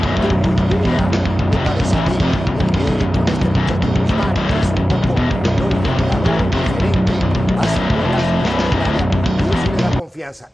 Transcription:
0.04 picked electric bass B0, distorted electric guitar B1 F#2, kick, china
0.17 picked electric bass D1, distorted electric guitar D2 A2, kick
0.30 picked electric bass B0, distorted electric guitar B1 F#2, kick
0.43 picked electric bass B0, distorted electric guitar B1 F#2, kick
0.56 picked electric bass B0, distorted electric guitar B1 F#2, kick, china
0.70 picked electric bass B0, distorted electric guitar B1 F#2, kick
0.83 picked electric bass E1, distorted electric guitar E2 B2, kick
0.97 picked electric bass B0, distorted electric guitar B1 F#2, kick
1.09 picked electric bass B0, distorted electric guitar B1 F#2, china
1.13 snare
1.24 picked electric bass B0, distorted electric guitar B1 F#2, kick
1.37 picked electric bass B0, distorted electric guitar B1 F#2, kick
1.51 picked electric bass F1, distorted electric guitar F2 C3, kick
1.65 picked electric bass B0, distorted electric guitar B1 F#2, kick, china
1.79 picked electric bass B0, distorted electric guitar B1 F#2, kick
1.91 picked electric bass A1, distorted electric guitar A2 E3, kick
2.06 picked electric bass B0, distorted electric guitar B1 F#2, kick
2.19 picked electric bass F1, distorted electric guitar F2 C3, kick, china
2.33 picked electric bass B0, distorted electric guitar B1 F#2, kick
2.46 picked electric bass B0, distorted electric guitar B1 F#2, kick
2.60 picked electric bass B0, distorted electric guitar B1 F#2, kick
2.73 picked electric bass B0, distorted electric guitar B1 F#2, kick, china
2.87 picked electric bass B0, distorted electric guitar B1 F#2, kick
3.00 picked electric bass B0, distorted electric guitar B1 F#2, kick
3.13 picked electric bass B0, distorted electric guitar B1 F#2, kick
3.27 picked electric bass B0, distorted electric guitar B1 F#2, snare, china
3.40 picked electric bass B0, distorted electric guitar B1 F#2, kick
3.54 picked electric bass B0, distorted electric guitar B1 F#2, kick
3.67 picked electric bass B0, distorted electric guitar B1 F#2, kick
3.80 picked electric bass B0, distorted electric guitar B1 F#2, kick, china
3.92 picked electric bass B0, distorted electric guitar B1 F#2, kick
4.06 picked electric bass D1, distorted electric guitar D2 A2, kick
4.22 picked electric bass B0, distorted electric guitar B1 F#2, kick
4.35 picked electric bass B0, distorted electric guitar B1 F#2, kick, china
4.49 picked electric bass D1, distorted electric guitar D2 A2, kick
4.62 picked electric bass B0, distorted electric guitar B1 F#2, kick
4.76 picked electric bass B0, distorted electric guitar B1 F#2, kick
4.90 picked electric bass B0, distorted electric guitar B1 F#2, kick, china
5.03 picked electric bass B0, distorted electric guitar B1 F#2, kick
5.17 picked electric bass E1, distorted electric guitar E2 B2, kick
5.30 picked electric bass B0, distorted electric guitar B1 F#2, kick
5.43 picked electric bass B0, distorted electric guitar B1 F#2, snare, china
5.57 picked electric bass B0, distorted electric guitar B1 F#2, kick
5.71 picked electric bass B0, distorted electric guitar B1 F#2, kick
5.84 picked electric bass F1, distorted electric guitar F2 C3, kick
5.98 picked electric bass B0, distorted electric guitar B1 F#2, kick, china
6.11 picked electric bass B0, distorted electric guitar B1 F#2, kick
6.25 picked electric bass A1, distorted electric guitar A2 E3, kick
6.38 picked electric bass B0, distorted electric guitar B1 F#2, kick
6.52 picked electric bass F1, distorted electric guitar F2 C3, kick, china
6.66 picked electric bass B0, distorted electric guitar B1 F#2, kick
6.80 picked electric bass B0, distorted electric guitar B1 F#2, kick
6.93 picked electric bass B0, distorted electric guitar B1 F#2, kick
7.07 picked electric bass B0, distorted electric guitar B1 F#2, kick, china
7.20 picked electric bass B0, distorted electric guitar B1 F#2, kick
7.35 picked electric bass B0, distorted electric guitar B1 F#2, kick
7.48 picked electric bass B0, distorted electric guitar B1 F#2, kick
7.61 picked electric bass A1, distorted electric guitar A2 E3, snare, china
7.75 picked electric bass B0, distorted electric guitar B1 F#2, kick
7.89 picked electric bass D1, distorted electric guitar D2 A2, kick
8.01 picked electric bass F1, distorted electric guitar F2 C3 F3
8.18 snare
8.42 picked electric bass B0, distorted electric guitar B1 F#2 B2, snare
8.59 snare
8.70 picked electric bass B0, distorted electric guitar B1 F#2, kick, china
8.83 picked electric bass D1, distorted electric guitar D2 A2, kick
8.97 picked electric bass B0, distorted electric guitar B1 F#2, kick
9.10 picked electric bass B0, distorted electric guitar B1 F#2, kick
9.25 picked electric bass B0, distorted electric guitar B1 F#2, kick, china
9.39 picked electric bass B0, distorted electric guitar B1 F#2, kick
9.52 picked electric bass E1, distorted electric guitar E2 B2, kick
9.65 picked electric bass B0, distorted electric guitar B1 F#2, kick
9.78 picked electric bass B0, distorted electric guitar B1 F#2, snare, china
9.93 picked electric bass B0, distorted electric guitar B1 F#2, kick

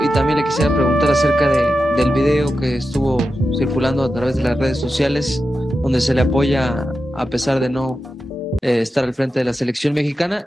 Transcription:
Already playing: fretless electric bass G1, fm electric piano F3 A3 B3 D4 E4, flugelhorn A4
0.14 fretless electric bass D#2, kick, closed hi-hat
0.57 fm electric piano F3 A3, flugelhorn C#5, closed hi-hat
0.61 fretless electric bass D2, fm electric piano C4, kick
0.65 fm electric piano D4 E4, flugelhorn D5
1.06 closed hi-hat
1.54 closed hi-hat
2.01 fretless electric bass C2, closed hi-hat
2.47 closed hi-hat
2.94 fretless electric bass G#1, closed hi-hat
3.19 snare
3.35 fm electric piano F3 A3
3.40 fretless electric bass G1, fm electric piano B3 D4, flugelhorn B4, kick, crash
3.46 fm electric piano E4
4.12 flugelhorn C5
4.34 fretless electric bass D2, flugelhorn D5
4.76 flugelhorn A#4, closed hi-hat
4.81 flugelhorn B4, cross-stick
5.27 fretless electric bass B1, flugelhorn A4
5.73 fretless electric bass D#2, flugelhorn B4, kick, closed hi-hat
6.14 fm electric piano E3 A3
6.19 fretless electric bass D2, fm electric piano F3 C4 D4, flugelhorn C5, kick, closed hi-hat
6.26 fm electric piano E4
7.13 fretless electric bass C2, closed hi-hat
7.59 cross-stick, closed hi-hat
8.06 closed hi-hat
8.30 fm electric piano A4 D5
8.53 fretless electric bass G#1, fm electric piano G4 C5, kick, closed hi-hat

